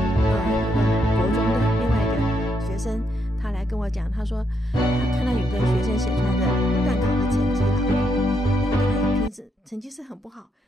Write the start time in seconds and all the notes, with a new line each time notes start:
Already playing: F#1 A3 C#4 F#4 A4 C#5
0.16 A1 A2 A3 C#4 E4 A4 C#5, taiko
0.45 A3 E4 A4 C#5
0.74 A1 A2 A3 C#4 E4 A4 C#5
1.02 A2 A3 E4 A4 C#5, taiko
1.31 A1 A2 A3 E4 A4 C#5
1.60 A2 A3 C#4 E4 A4 C#5
1.88 A1 A2 A3 E4 A4 C#5, taiko
2.18 A2 A3 C#4 E4 A4 C#5
4.73 B1 B2 F#3 B3 D4 B4 D5 F#5, taiko
5.03 B1 B2 F#3 D4
5.31 B1 B2 F#3 D4 B4
5.59 B1 B2 F#3 B3 D4
5.88 B3
6.17 B1 B2 F#3 D4 B4
6.45 B1 B2 F#3 B3 D4
6.73 B1 B2 F#3 B3 D4 F#4
7.02 G1 G2 G3 B3 D4 B4 G5
7.31 G1 G2 B3 D4
7.59 G1 G2 B3 D4 G4
7.88 G1 G2 G3 B3 D4
8.17 G3
8.45 G1 G2 B3 D4 G4
8.74 G1 G2 G3 B3 D4
9.03 G1 G2 G3 B3 D4